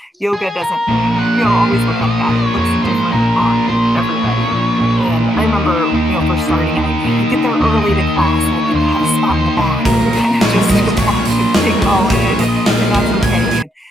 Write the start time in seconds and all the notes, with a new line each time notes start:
0.33 G#4
0.62 A#4
0.87 A#1 A#2 F3 A#3
1.15 F3 A#3 F#5
1.44 A#1 A#2 F3 A#3 F5
1.72 A#1 F3 A#3
2.00 A#1 A#2 F3 A#3 D#5
2.27 A#1 F3 A#3
2.46 C#5
2.55 F2 A#2 F3 A#3 C#5
2.83 G#2 F3 A#3 C5
3.12 A#1 A#2 F3 A#3 A#4
3.40 A#1 F3 A#3
3.67 A#1 A#2 F3 A#3 C5
3.96 F3 A#3 C#5
4.23 A#1 A#2 F3 A#3
4.51 A#2 F3 A#3
4.79 A#1 A#2 F3 A#3
5.07 A#1 F3 A#3
5.34 D#2 D#3 A#3 D#4
5.63 A#3 D#4
5.91 D#2 D#3 A#3 D#4
6.19 D#2 A#3 D#4
6.47 D#2 D#3 A#3 D#4
6.75 D#2 A#3 D#4
7.03 A#2 D#3 A#3 D#4
7.32 C#3 A#3 D#4
7.60 D#2 D#3 A#3 D#4 D#5
7.88 D#2 A#3 D#4
8.17 D#2 D#3 A#3 D#4 C#5
8.44 A#3 D#4
8.72 D#2 D#3 A#3 D#4 C5
9.00 D#3 A#3 D#4
9.29 D#2 D#3 A#3 D#4
9.57 C2 A#3 D#4
9.85 A#1 A#2 F3 A#3 A#4, kick, open hi-hat
10.12 F3 A#3, open hi-hat
10.41 A#1 A#2 F3 A#3 C#5, snare, open hi-hat
10.69 A#1 F3 A#3 D#5, kick, snare, open hi-hat
10.97 A#1 A#2 F3 C#5, kick, open hi-hat
11.01 A#3
11.25 A#1 F3 A#3 C5, open hi-hat
11.54 F2 A#2 F3 A#3 C#5, snare, open hi-hat
11.82 G#2 F3 A#3, kick, open hi-hat
12.10 A#1 A#2 F3 A#3 C#5, kick, open hi-hat
12.37 A#1 F3 A#3 D#5, open hi-hat
12.66 A#1 A#2 F3 A#3 F5, snare, open hi-hat
12.81 snare
12.94 F3 A#3, kick, open hi-hat
13.21 A#1 A#2 F3 A#3 G#5, kick, open hi-hat
13.50 A#2 F3 A#3, open hi-hat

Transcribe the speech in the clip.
yoga doesn't you know always look like that it looks different on everybody and i remember you know first starting i'd, I'd get there early to class so i could have a spot in the back and kind of just mm-hmm. watch and take it all in and, and that's okay and